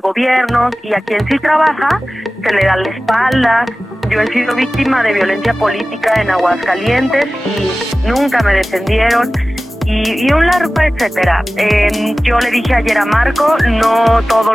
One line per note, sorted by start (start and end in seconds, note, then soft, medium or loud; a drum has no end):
0.37 7.97 A2 medium
0.37 7.97 A3 medium
0.37 6.00 A3 medium
0.37 4.11 C4 medium
0.37 7.89 E4 medium
0.37 4.11 G4 medium
0.37 0.42 G4 medium
0.37 4.11 C5 medium
0.49 0.56 E4 medium
0.49 cross-stick soft
0.49 low conga medium
0.60 0.63 C4 loud
0.72 cross-stick medium
0.84 0.89 A3 medium
0.96 0.99 G3 medium
1.08 1.11 G4 medium
1.08 cross-stick soft
1.20 low conga medium
1.31 cross-stick medium
1.43 1.48 E4 loud
1.55 1.62 C4 medium
1.67 1.72 A3 medium
1.67 cross-stick soft
1.78 1.83 G4 medium
1.90 1.98 E4 medium
1.90 cross-stick medium
1.90 low conga medium
2.02 2.05 C4 loud
2.26 2.31 A3 loud
2.26 cross-stick soft
2.38 2.41 G3 medium
2.49 2.52 G4 medium
2.49 cross-stick medium
2.61 low conga medium
2.85 2.90 E4 loud
2.85 cross-stick soft
2.97 3.04 C4 medium
3.09 3.13 A3 medium
3.09 cross-stick medium
3.20 3.25 G4 medium
3.32 3.39 E4 medium
3.32 low conga medium
3.44 3.47 C4 loud
3.44 cross-stick soft
3.67 3.72 A3 loud
3.67 cross-stick medium
3.79 3.82 G3 medium
3.91 3.94 G4 medium
4.03 cross-stick soft
4.03 low conga medium
4.15 7.89 D4 medium
4.15 5.00 D4 loud
4.15 6.02 F4 medium
4.15 7.89 D5 medium
4.15 5.00 D5 loud
4.27 4.31 F4 loud
4.27 cross-stick medium
4.38 4.46 E4 medium
4.50 4.55 D4 medium
4.62 4.67 A4 medium
4.62 cross-stick soft
4.74 4.81 F4 medium
4.74 low conga medium
4.85 4.88 E4 medium
4.85 cross-stick medium
5.09 5.14 D4 loud
5.09 5.94 D4 loud
5.09 5.94 D5 medium
5.21 5.24 A3 medium
5.21 cross-stick soft
5.33 5.36 A4 medium
5.45 cross-stick medium
5.45 low conga medium
5.68 5.73 F4 loud
5.80 5.87 E4 medium
5.80 cross-stick soft
5.92 5.97 D4 medium
6.04 7.91 C4 medium
6.04 7.36 E4 loud
6.04 6.09 G4 medium
6.04 7.91 G4 medium
6.04 7.36 E5 loud
6.04 cross-stick medium
6.16 6.23 E4 medium
6.16 low conga medium
6.27 6.30 D4 loud
6.39 cross-stick medium
6.51 6.56 C4 loud
6.63 6.66 G3 medium
6.63 cross-stick medium
6.74 6.77 G4 medium
6.87 low conga medium
6.98 cross-stick medium
6.98 reverse cymbal medium
7.10 7.15 E4 medium
7.22 7.29 D4 medium
7.22 cross-stick medium
7.34 7.41 C5 medium
7.45 7.53 G3 loud
7.45 7.89 A4 medium
7.45 7.89 A5 medium
7.57 7.62 D4 medium
7.57 cross-stick medium
7.57 low conga medium
7.69 7.74 G4 loud
7.81 cross-stick medium
7.92 11.67 A3 medium
7.92 8.78 C4 loud
7.92 11.67 E4 medium
7.92 11.67 G4 medium
7.92 7.98 G4 medium
7.92 13.55 A4 medium
7.92 9.80 E5 medium
7.92 kick loud
7.92 riser medium
7.92 shaker soft
8.05 8.12 E4 medium
8.16 8.19 C4 loud
8.16 open hi-hat loud
8.16 low conga medium
8.16 shaker medium
8.28 shaker soft
8.40 8.45 A3 medium
8.40 kick loud
8.40 shaker soft
8.52 8.55 G3 medium
8.63 8.66 G4 medium
8.63 open hi-hat loud
8.63 low conga medium
8.63 shaker medium
8.75 shaker soft
8.87 9.72 C4 loud
8.87 kick loud
8.87 shaker soft
8.99 9.04 E4 medium
9.11 9.18 C4 medium
9.11 open hi-hat loud
9.11 shaker medium
9.23 9.27 A3 medium
9.23 shaker soft
9.34 kick loud
9.34 shaker soft
9.46 9.53 E4 medium
9.58 9.61 C4 loud
9.58 open hi-hat loud
9.58 low conga medium
9.58 shaker medium
9.70 shaker soft
9.81 9.87 A3 loud
9.81 11.14 B3 loud
9.81 11.69 D5 medium
9.81 kick loud
9.81 shaker soft
9.94 9.96 G3 medium
10.05 10.08 G4 medium
10.05 open hi-hat loud
10.05 low conga medium
10.05 shaker medium
10.17 shaker soft
10.29 kick loud
10.29 shaker soft
10.41 10.46 E4 loud
10.52 10.60 C4 medium
10.52 open hi-hat loud
10.52 low conga medium
10.52 shaker medium
10.64 10.69 A3 medium
10.64 shaker soft
10.76 10.81 G4 medium
10.76 kick loud
10.76 shaker soft
10.88 10.95 E4 medium
11.00 11.03 C4 loud
11.00 open hi-hat loud
11.00 shaker medium
11.12 shaker soft
11.23 11.67 G3 medium
11.23 11.28 A3 loud
11.23 kick loud
11.23 shaker soft
11.35 11.38 G3 medium
11.47 11.50 G4 medium
11.47 open hi-hat loud
11.47 shaker medium
11.59 low conga medium
11.59 shaker soft
11.70 14.47 D4 medium
11.70 12.56 D4 loud
11.70 14.47 E4 medium
11.70 13.58 F4 medium
11.70 14.47 E5 medium
11.70 kick loud
11.70 shaker soft
11.83 11.87 F4 loud
11.94 12.02 E4 medium
11.94 open hi-hat loud
11.94 low conga medium
11.94 shaker medium
12.06 12.11 D4 medium
12.06 shaker soft
12.18 12.23 A4 medium
12.18 kick loud
12.18 shaker soft
12.30 12.37 F4 medium
12.41 12.44 E4 medium
12.41 open hi-hat loud
12.41 low conga medium
12.41 shaker medium
12.53 shaker soft
12.65 13.50 D4 loud
12.65 12.70 D4 loud
12.65 kick loud
12.65 shaker soft
12.77 12.80 A3 medium
12.89 12.92 A4 medium
12.89 open hi-hat loud
12.89 shaker medium
13.01 shaker soft
13.12 kick loud
13.12 shaker soft
13.24 13.29 F4 loud
13.36 13.43 E4 medium
13.36 open hi-hat loud
13.36 low conga medium
13.36 shaker medium
13.48 13.53 D4 medium
13.48 shaker soft
13.59 14.47 E4 loud
13.59 14.47 G4 medium
13.59 13.64 G4 medium
13.59 14.47 D5 medium
13.59 kick loud
13.59 shaker soft
13.72 13.79 E4 medium
13.83 13.86 D4 loud
13.83 open hi-hat loud
13.83 low conga medium
13.83 shaker medium
13.95 shaker soft
14.07 14.12 C4 loud
14.07 kick loud
14.07 shaker soft
14.19 14.22 G3 medium
14.30 14.33 G4 medium
14.30 open hi-hat loud
14.30 low conga medium
14.30 shaker medium
14.42 shaker soft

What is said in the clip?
gobiernos y a quien sí trabaja se le da la espalda. Yo he sido víctima de violencia política en Aguascalientes y nunca me defendieron y, un largo etcétera. Eh, yo le dije ayer a Marco, no todo